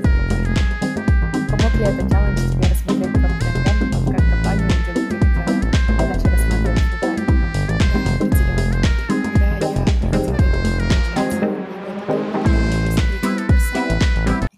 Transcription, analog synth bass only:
X:1
M:4/4
L:1/16
Q:"Swing 16ths" 1/4=116
K:Am
V:1 name="Analog synth bass" clef=bass
F,,,4- F,,, z6 F,,, z F,,, z C,, | F,,,4- F,,, z4 z _E,,, F,,, z2 F,,, z | A,,,4- A,,, z6 A,,, z A,,, z E,,, | A,,,4- A,,, z4 z G,,, A,,, E,,, z F,,, z |
F,,,4- F,,, z6 F,,, z F,,, z C,, | F,,,4- F,,, z8 z3 | A,,,4- A,,, z6 A,,, z A,,, z E,,, |]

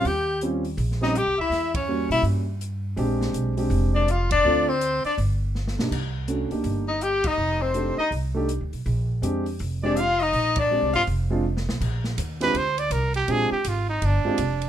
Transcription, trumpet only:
X:1
M:4/4
L:1/8
Q:"Swing" 1/4=163
K:Bbmix
V:1 name="Trumpet"
g2 z3 e g =e- | =e ^c2 e z4 | z4 z d f d- | d c2 d z4 |
z4 z e g e- | e c2 e z4 | z4 z d f e- | e d2 f z4 |
z3 _c =c d B G | A G F E D4 |]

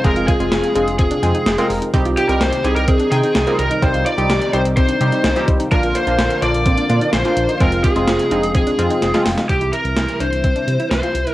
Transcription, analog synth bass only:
X:1
M:4/4
L:1/16
Q:1/4=127
K:Cm
V:1 name="Analog synth bass" clef=bass
F,,, F,,, z F,,, F,,, z F,,, F,,, F,,, z F,, z F,,, z F,,, z | C,, C,, z C,, C,, z C,, C,, C,, z C, z C,, z C,, z | C,, C,, z C,, C,, z C,, C,, C,, z C, z C,, z C,, z | B,,, B,,, z B,,, B,,, z B,,, B,,, B,,, z B,, z B,,, z B,,, z |
F,,, F,,, z F,,, F,,, z F,,, F,,, F,,, z F,, z F,,, z F,,, z | C,, C,, z C,, C,, z C,, C,, C,, z C, z C,, z C,, z |]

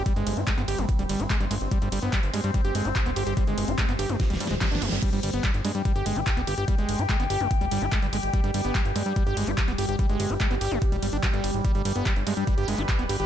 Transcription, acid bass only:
X:1
M:4/4
L:1/16
Q:1/4=145
K:G
V:1 name="Acid bass" clef=bass
G, _A,2 G A, B, G A, z G, G, G A, G, A, z | G, G, G, B, G, z _A, G, G, G A, G z B, G G | G, _A,2 G A, B, G A, z G, G, A, G, D G, G, | G, G, G, B, G, z _A, G, G, G A, G z B, G G |
G, _A,2 G A, B, G A, z G, G, G A, G, A, z | G, G, G, B, G, z _A, G, G, G A, G z B, G G | G, _A,2 G A, B, G A, z G, G, D F, G, G, z | G, G, G, B, G, z _A, G, G, G A, G z B, G G |]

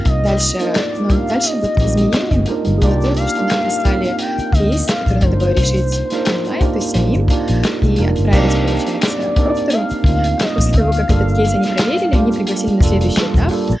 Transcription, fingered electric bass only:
X:1
M:4/4
L:1/16
Q:"Swing 16ths" 1/4=87
K:Cm
V:1 name="Fingered electric bass" clef=bass
C,,3 z6 z B,,,2 z G,,, z G,,, | C,,3 z6 z D,,2 z B,,, G,,,2 | C,,3 z4 z B,,, G,,, z B,,, z C,, F,,, G,,, | [K:Cdor] C,,3 z6 z D,,2 z B,,, D,,2 |
G,,,3 z6 z F,,,2 z =E,,, z B,,, |]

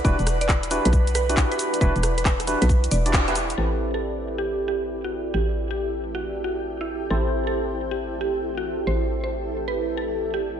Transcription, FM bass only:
X:1
M:4/4
L:1/16
Q:"Swing 16ths" 1/4=136
K:Ador
V:1 name="FM bass" clef=bass
E,,, E,,,6 B,,,6 z3 | E,,, E,,,6 B,,,3 E,,,6 | A,,,16 | A,,,16 |
A,,,16 | A,,,16 |]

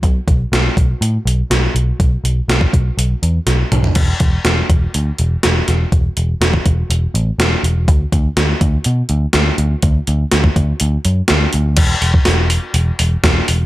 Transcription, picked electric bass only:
X:1
M:4/4
L:1/8
Q:1/4=123
K:Dlyd
V:1 name="Picked electric bass" clef=bass
B,,, B,,, B,,, B,,, A,, B,,, B,,, B,,, | B,,, B,,, B,,, B,,, B,,, E,, B,,, B,,, | E,,, E,,, E,,, E,,, D,, E,,, E,,, E,,, | E,,, E,,, E,,, E,,, E,,, A,,, E,,, E,,, |
D,, D,, D,, D,, B,, D,, D,, D,, | D,, D,, D,, D,, D,, F,, D,, D,, | E,,, E,,, E,,,2 E,,, E,,, E,,, E,,, |]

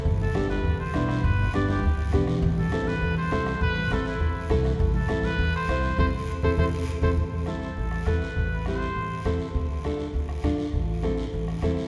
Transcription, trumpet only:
X:1
M:4/4
L:1/8
Q:1/4=202
K:Am
V:1 name="Trumpet"
z A2 B2 c3 | B2 d G3 z2 | z A2 B2 c3 | B2 A E3 z2 |
z A2 B2 c3 | c z2 c c z2 c | z2 A4 B2- | B2 c4- c z |
z8 | z8 |]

